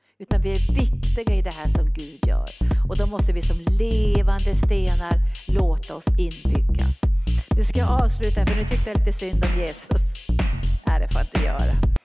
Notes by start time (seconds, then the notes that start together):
0.31 F1, kick
0.55 open hi-hat
0.69 A#1
0.79 kick
0.93 F1
1.03 F1, open hi-hat
1.27 kick
1.51 open hi-hat
1.65 G#1
1.75 kick
1.99 open hi-hat
2.23 kick
2.47 open hi-hat
2.61 A#1
2.71 kick
2.85 F1
2.95 F1, open hi-hat
3.19 kick
3.43 D#1, open hi-hat
3.67 kick
3.91 A#1, open hi-hat
4.05 F1
4.15 D#1, kick
4.39 open hi-hat
4.53 G1
4.63 kick
4.77 D#1
4.87 D#1, open hi-hat
5.11 kick
5.35 open hi-hat
5.49 G1
5.59 kick
5.83 open hi-hat
6.07 kick
6.31 open hi-hat
6.45 C2
6.55 kick
6.69 C2
6.79 C2, open hi-hat
7.03 kick
7.27 A#1, open hi-hat
7.51 kick
7.75 F2, open hi-hat
7.89 C2
7.99 F1, kick
8.23 open hi-hat
8.37 A#1
8.47 kick, snare
8.61 F1
8.71 F1, snare, open hi-hat
8.95 kick
9.19 open hi-hat
9.33 G#1
9.43 kick, snare
9.67 open hi-hat
9.91 kick
10.15 open hi-hat
10.29 A#1
10.39 kick, snare
10.53 F1
10.63 F1, open hi-hat
10.87 kick
11.11 D#1, open hi-hat
11.35 kick, snare
11.59 A#1, open hi-hat
11.73 F1
11.83 D#1, kick